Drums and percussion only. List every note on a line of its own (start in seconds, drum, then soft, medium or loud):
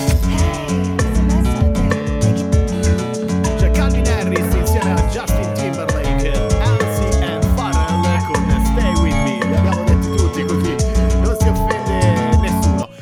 0.07 kick loud
0.07 shaker soft
0.23 shaker soft
0.38 shaker medium
0.53 shaker soft
0.69 shaker soft
0.84 shaker soft
0.99 kick loud
0.99 cross-stick medium
0.99 shaker medium
1.15 shaker soft
1.30 shaker soft
1.45 shaker soft
1.50 shaker soft
1.56 shaker soft
1.61 kick loud
1.76 shaker soft
1.91 cross-stick medium
1.91 shaker soft
2.07 kick medium
2.07 shaker soft
2.22 shaker medium
2.37 shaker soft
2.52 kick loud
2.52 shaker soft
2.68 shaker soft
2.83 shaker medium
2.98 shaker soft
3.14 shaker soft
3.29 shaker soft
3.44 kick medium
3.44 low woodblock soft
3.44 shaker medium
3.60 kick loud
3.60 shaker soft
3.75 shaker soft
3.90 shaker soft
4.05 shaker medium
4.21 shaker soft
4.36 cross-stick medium
4.36 shaker soft
4.51 shaker soft
4.66 shaker medium
4.82 low woodblock medium
4.82 shaker soft
4.97 kick loud
4.97 shaker soft
5.12 shaker soft
5.28 shaker medium
5.43 shaker soft
5.58 shaker soft
5.73 shaker soft
5.89 kick loud
5.89 cross-stick medium
5.89 shaker medium
6.04 shaker soft
6.19 shaker soft
6.35 shaker soft
6.50 kick medium
6.50 shaker medium
6.65 shaker soft
6.80 cross-stick medium
6.80 shaker soft
6.96 kick medium
6.96 shaker soft
7.01 shaker soft
7.07 shaker soft
7.12 shaker medium
7.42 kick loud
7.42 shaker soft
7.58 shaker soft
7.73 shaker medium
7.88 shaker soft
8.04 shaker soft
8.20 shaker soft
8.34 kick medium
8.34 cross-stick medium
8.34 low woodblock soft
8.34 shaker medium
8.50 kick medium
8.50 shaker soft
8.65 shaker soft
8.80 shaker soft
8.96 shaker medium
9.12 shaker soft
9.27 shaker soft
9.42 cross-stick medium
9.42 shaker soft
9.72 low woodblock medium
9.72 shaker soft
9.87 kick loud
9.87 shaker soft
10.03 shaker soft
10.18 shaker medium
10.34 shaker soft
10.49 shaker soft
10.64 shaker soft
10.79 kick medium
10.79 shaker medium
10.95 shaker soft
11.10 shaker soft
11.25 shaker soft
11.40 kick medium
11.40 shaker medium
11.56 shaker soft
11.70 cross-stick medium
11.70 shaker soft
11.86 kick medium
11.86 shaker soft
12.01 shaker medium
12.17 shaker soft
12.32 kick loud
12.32 shaker soft
12.48 shaker soft
12.63 shaker medium
12.78 shaker soft